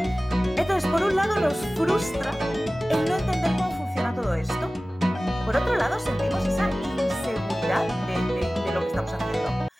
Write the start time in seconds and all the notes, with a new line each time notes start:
0.04 B1 B2 F#5
0.18 D#5
0.30 F#3 B3 D#4 F#4 B4 D#5 B5
0.44 D#4 F#4 C#5
0.57 F#1 F#2 D#5
0.83 F#3 B3 D#4 F#4 D#5 B5
0.97 C#5
1.09 E2 B4
1.23 A4
1.35 E3 G#3 B3 E4 G#4 B4 G#5
1.49 B3 E4 F#4
1.62 B1 B2 G#4
1.76 A4
1.87 E3 G#3 B3 E4 G#4 B4 G#5
2.01 B3 E4 C5
2.14 A1 A2 C#5
2.23 D#5
2.32 C#5
2.40 E3 A3 C#4 E4 A4 B4 C#5 A5
2.54 C#4 E4 D#5
2.66 E1 E2 E5
2.81 A4
2.92 E3 A3 C#4 E4 A4 C#5 A5
3.06 E5
3.18 B1 B2 D#5
3.33 F#5
3.44 F#3 B3 D#4 F#4 D#5 G#5 B5
3.58 D#4 F#4 F#5
3.70 F#2
3.96 F#3 B3 D#4 F#4 D#5 B5
4.10 D#4 F#4
4.23 B1 B2
4.49 F#3 B3 D#4 F#4 D#5 B5
4.62 D#4 F#4
4.75 F#2
5.01 F#3 B3 D#4 F#4 B4 D#5 E5 B5
5.14 D#4 F#4 D#5 F#5
5.27 B1 B2 B3
5.41 D#4
5.52 F#3 B3 D#4 F#4 B4 D#5 B5
5.67 D#4 F#4 B4
5.79 A1 D#3 F#4 B4
5.94 D#4
6.05 G#1 E3 B3 F#4 B4 D#5 B5
6.19 D#4 A4 C#5
6.31 F#1 F#3 C#4 A#4 D#5
6.45 A#4 C#5
6.58 F#3 A#3 C#4 D#4 F#4 D#5 A#5
6.72 D#4 G#4 B4
6.84 C#2 F#2 F#4 A#4
6.98 C#4 A#4 C#5
7.10 A#2 C#4 F#4 A#4 D#5 A#5
7.23 F#4 C#5 E5
7.36 A1 A2 E4
7.50 C#4 E5 A5
7.62 E3 A3 C#4 E4 B4 C#5 A5
7.76 E4 E5 G#5
7.88 B1 B2 B3 D#5 F#5
8.03 D#4
8.15 F#3 B3 D#4 F#4 D#5 B5
8.29 D#4 F#4 B4
8.41 E2 B3 B4 E5
8.55 E4 G#4 B4
8.67 E3 G#3 B3 E4 G#4 B4 G#5
8.81 B3 E4 B4
8.93 A1 A2 C#4
9.07 E4
9.19 E3 A3 C#4 E4 A4 C#5 E5 A5
9.34 B4 D#5 F#5
9.46 B1 B2 B3
9.60 D#4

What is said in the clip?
Entonces, por un lado, nos frustra el no entender cómo funciona todo esto. por otro lado, sentimos esa inseguridad de, lo que estamos haciendo